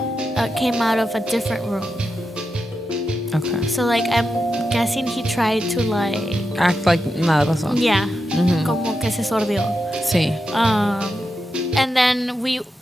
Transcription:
0.00 0.18 C4 medium
0.00 0.17 C5 medium
0.00 0.54 G5 medium
0.18 0.55 C4 medium
0.18 0.73 C5 medium
0.18 0.73 D#5 medium
0.18 shekere medium
0.36 0.53 D#5 medium
0.36 shekere medium
0.54 1.09 D#5 medium
0.54 1.09 F5 medium
0.72 1.09 G4 medium
0.72 1.09 C5 medium
0.72 shekere medium
0.91 1.08 C5 medium
0.91 1.45 D#5 medium
1.09 1.44 C5 medium
1.26 1.62 G4 medium
1.26 1.63 C5 medium
1.26 shekere medium
1.45 1.99 C5 medium
1.45 2.00 D5 medium
1.45 shekere medium
1.63 1.99 G4 medium
1.82 2.18 F3 medium
1.82 2.17 C5 medium
1.82 shekere medium
1.99 2.36 F3 medium
1.99 shekere medium
2.18 2.35 F4 medium
2.18 2.72 C5 medium
2.36 2.72 F3 medium
2.36 2.90 F4 medium
2.36 2.90 A4 medium
2.36 shekere medium
2.54 2.71 A4 medium
2.54 shekere medium
2.72 3.26 A4 medium
2.72 3.26 A#4 medium
2.89 3.26 C4 medium
2.89 3.26 F4 medium
2.89 shekere medium
3.08 3.24 F4 medium
3.08 3.62 A4 medium
3.08 shekere medium
3.26 3.61 F4 medium
3.44 3.79 C4 medium
3.44 3.80 F4 medium
3.44 shekere medium
3.62 4.17 F4 medium
3.62 4.17 G4 medium
3.62 shekere medium
3.80 4.17 C4 medium
3.98 4.35 A#3 medium
3.98 4.33 F5 medium
3.98 shekere medium
4.16 4.53 A#3 medium
4.16 shekere medium
4.34 4.89 C5 medium
4.34 4.89 F5 medium
4.53 4.89 A#3 medium
4.53 5.07 D5 medium
4.53 shekere medium
4.71 5.07 D5 medium
4.71 shekere medium
4.89 5.43 A#4 medium
5.07 5.43 F3 medium
5.07 5.25 F4 medium
5.07 shekere medium
5.25 5.79 A#4 medium
5.25 shekere medium
5.43 5.97 F4 medium
5.60 5.97 F3 medium
5.60 5.97 F4 medium
5.60 shekere medium
5.79 6.33 A4 medium
5.79 shekere medium
5.98 6.33 C4 medium
6.14 6.51 G3 medium
6.14 6.50 D5 medium
6.14 shekere medium
6.33 6.70 G3 medium
6.33 shekere medium
6.51 7.05 A4 medium
6.51 7.05 D5 medium
6.69 7.05 G3 medium
6.69 7.23 A#4 medium
6.69 shekere medium
6.87 7.23 A#4 medium
6.87 shekere medium
7.05 7.59 G4 medium
7.22 7.59 D#3 medium
7.22 7.41 D4 medium
7.22 shekere medium
7.40 7.95 A4 medium
7.40 shekere medium
7.59 8.13 D#4 medium
7.76 8.13 D#3 medium
7.76 8.13 D#4 medium
7.76 shekere medium
7.95 8.49 G4 medium
7.95 shekere medium
8.13 8.49 A#3 medium
8.30 8.67 C4 medium
8.30 8.67 G5 medium
8.30 shekere medium
8.47 8.85 C4 medium
8.47 shekere medium
8.68 9.21 D5 medium
8.68 9.21 G5 medium
8.85 9.21 C4 medium
8.85 9.39 D#5 medium
8.85 shekere medium
9.03 9.39 D#5 medium
9.03 shekere medium
9.22 9.75 C5 medium
9.39 9.75 G4 medium
9.39 9.75 C5 medium
9.39 shekere medium
9.57 10.10 D#5 medium
9.57 10.11 F5 medium
9.57 shekere medium
9.76 10.29 C5 medium
9.93 10.29 G4 medium
9.93 10.29 C5 medium
9.93 shekere medium
10.12 10.65 D#5 medium
10.12 shekere medium
10.30 10.65 G4 medium
10.47 10.83 F3 medium
10.47 10.83 C5 medium
10.47 shekere medium
10.64 11.01 F3 medium
10.64 shekere medium
10.83 11.36 G4 medium
10.83 11.37 C5 medium
11.01 11.36 F3 medium
11.01 11.55 A4 medium
11.01 shekere medium
11.19 11.54 A4 medium
11.37 11.84 F4 medium
11.54 11.84 C4 medium
11.54 11.84 F4 medium
11.54 shekere medium
11.72 11.84 A4 medium
11.72 11.84 A#4 medium
11.72 shekere medium

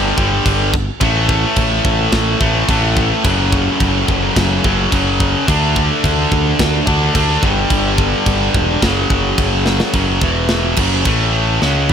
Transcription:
0.00 0.11 G1 loud
0.00 0.16 G2 medium
0.00 0.17 D3 medium
0.00 0.16 G3 medium
0.17 0.39 G1 medium
0.17 0.73 G2 medium
0.17 0.72 D3 medium
0.17 0.72 G3 medium
0.17 kick medium
0.46 0.89 G1 medium
0.46 kick medium
0.46 crash medium
0.74 kick medium
1.00 1.44 A1 loud
1.00 2.39 A2 loud
1.00 2.39 E3 loud
1.00 2.40 A3 loud
1.00 kick medium
1.00 crash medium
1.29 kick medium
1.56 1.79 A1 medium
1.56 kick medium
1.56 crash medium
1.85 2.06 A1 medium
1.85 kick medium
2.12 2.34 A1 loud
2.12 kick medium
2.12 snare loud
2.12 crash medium
2.41 2.62 A1 medium
2.41 2.67 A2 medium
2.41 2.68 E3 medium
2.41 2.70 A3 loud
2.41 kick medium
2.68 3.11 A1 medium
2.68 3.23 A2 medium
2.68 3.23 E3 medium
2.68 5.49 A3 medium
2.68 kick medium
2.68 crash medium
2.97 kick loud
3.24 3.68 F#1 loud
3.24 4.62 F#2 loud
3.24 4.63 C#3 loud
3.24 4.63 F#3 loud
3.24 kick loud
3.24 crash medium
3.52 kick medium
3.80 4.02 F#1 medium
3.80 kick medium
3.80 crash medium
4.08 4.30 F#1 medium
4.08 kick medium
4.36 4.58 F#1 loud
4.36 kick medium
4.36 snare loud
4.36 crash medium
4.64 4.86 F#1 loud
4.64 4.90 F#2 medium
4.64 4.91 C#3 medium
4.64 4.90 F#3 medium
4.64 kick medium
4.91 5.35 F#1 medium
4.91 5.46 F#2 medium
4.91 5.46 C#3 medium
4.91 5.47 F#3 medium
4.91 kick medium
4.91 crash medium
5.20 kick medium
5.47 5.90 D2 loud
5.47 6.85 D3 loud
5.47 6.86 A3 loud
5.47 6.85 D4 loud
5.47 kick loud
5.47 crash medium
5.76 kick medium
6.04 6.25 D2 medium
6.04 kick medium
6.04 crash medium
6.32 6.53 D2 medium
6.32 kick medium
6.59 6.81 D2 loud
6.59 kick medium
6.59 snare loud
6.59 crash medium
6.86 7.09 D2 loud
6.86 7.13 D3 medium
6.86 7.14 A3 medium
6.86 7.13 D4 medium
6.86 kick medium
7.14 7.37 D2 medium
7.14 7.41 D3 medium
7.14 7.42 A3 medium
7.14 7.42 D4 medium
7.14 kick medium
7.14 crash medium
7.42 7.64 G1 loud
7.42 8.80 G2 medium
7.42 8.81 D3 loud
7.42 8.82 G3 loud
7.42 kick loud
7.70 8.13 G1 loud
7.70 kick medium
7.70 crash medium
7.98 kick medium
8.26 8.48 G1 medium
8.26 kick medium
8.26 crash medium
8.54 8.76 E1 medium
8.54 kick medium
8.82 9.04 F#1 loud
8.82 9.92 F#2 loud
8.82 9.93 C#3 loud
8.82 9.93 F#3 loud
8.82 kick medium
8.82 snare loud
8.82 crash medium
9.10 9.32 F#1 loud
9.10 kick loud
9.38 9.81 F#1 medium
9.38 kick loud
9.38 crash medium
9.66 snare medium
9.80 snare loud
9.93 10.20 F#1 medium
9.93 10.22 F#2 loud
9.93 10.22 C#3 loud
9.93 10.22 F#3 loud
9.93 kick loud
9.93 crash medium
10.21 10.74 E1 loud
10.21 10.77 E2 medium
10.21 10.78 B2 medium
10.21 10.78 E3 loud
10.21 kick loud
10.48 snare loud
10.48 crash medium
10.77 11.04 F#1 medium
10.77 11.06 F#2 loud
10.77 11.05 C#3 medium
10.77 11.06 F#3 loud
10.77 kick loud
10.77 crash loud
11.05 11.58 A1 loud
11.05 11.61 A2 loud
11.05 11.61 E3 medium
11.05 11.61 A3 loud
11.05 kick loud
11.05 crash medium
11.62 11.88 C#2 medium
11.62 11.89 C#3 medium
11.62 11.89 G#3 loud
11.62 11.90 C#4 loud
11.62 snare medium

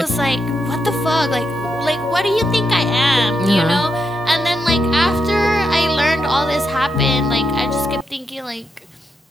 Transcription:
0.08 2.36 A#1 soft
0.08 2.39 A#2 soft
0.08 4.63 F4 soft
0.08 2.36 C#5 soft
0.08 4.64 A#5 soft
0.47 2.43 C#4 soft
0.47 1.09 C#4 soft
0.86 3.15 A#4 soft
0.86 1.48 A#4 soft
1.25 2.01 C#5 soft
1.25 1.87 C#5 soft
1.63 3.91 F5 soft
1.63 2.25 F5 soft
2.02 2.43 C#5 soft
2.02 2.40 C#5 soft
2.41 4.64 A#1 soft
2.41 4.70 A#2 soft
2.41 4.69 D5 soft
2.78 4.70 D4 soft
2.78 3.39 D4 soft
3.16 5.41 A#4 soft
3.16 3.77 A#4 soft
3.54 4.28 D5 soft
3.54 4.14 D5 soft
3.92 4.70 F5 soft
3.92 4.52 F5 soft
4.29 4.67 D5 soft
4.29 4.70 D5 soft
4.67 6.91 D#2 soft
4.67 6.98 D#3 soft
4.67 6.63 F#4 soft
4.67 8.01 D#5 soft
4.67 6.63 A#5 soft
5.05 7.31 D#4 soft
5.05 5.65 D#4 soft
5.42 6.97 A#4 soft
5.42 6.03 A#4 soft
5.81 6.41 D#5 soft
5.81 6.56 D#5 soft
6.19 6.97 F#5 soft
6.19 6.79 F#5 soft
6.57 8.01 D#5 soft
6.57 6.95 D#5 soft
6.94 8.01 C#2 soft
6.94 8.01 C#3 soft
6.94 8.01 F4 soft
6.94 8.01 G#5 medium
7.32 7.92 D#4 soft
7.32 8.01 D#4 soft
7.69 8.01 C#5 soft

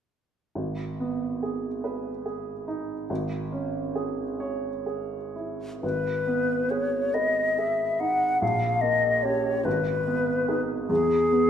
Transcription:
0.55 3.05 G#1 soft
1.00 1.68 B3 soft
1.43 2.09 G#4 soft
1.84 2.50 B4 soft
2.26 2.93 G#4 soft
2.68 3.10 D#4 soft
3.10 5.79 G#1 soft
3.52 4.22 C#4 soft
3.95 4.68 G#4 soft
4.40 5.16 C#5 soft
4.86 5.65 G#4 soft
5.36 5.83 E4 soft
5.83 8.38 G#1 soft
5.83 6.72 B4 soft
6.27 6.97 B3 soft
6.70 7.41 G#4 soft
6.70 7.15 C#5 soft
7.14 7.84 B4 soft
7.14 7.60 D#5 soft
7.58 8.25 G#4 soft
7.58 8.02 E5 soft
8.00 8.41 D#4 soft
8.00 8.41 F#5 soft
8.41 9.62 A#1 soft
8.41 8.83 F5 soft
8.81 9.49 A#3 soft
8.81 9.25 D#5 soft
9.23 9.62 C#4 soft
9.23 9.62 G4 soft
9.23 9.66 C#5 soft
9.65 10.86 G#1 soft
9.65 10.62 B4 soft
10.07 10.73 B3 soft
10.48 10.86 D#4 soft
10.48 10.86 G#4 soft
10.89 11.49 E2 soft
10.89 11.49 G#4 medium
11.32 11.49 B3 soft

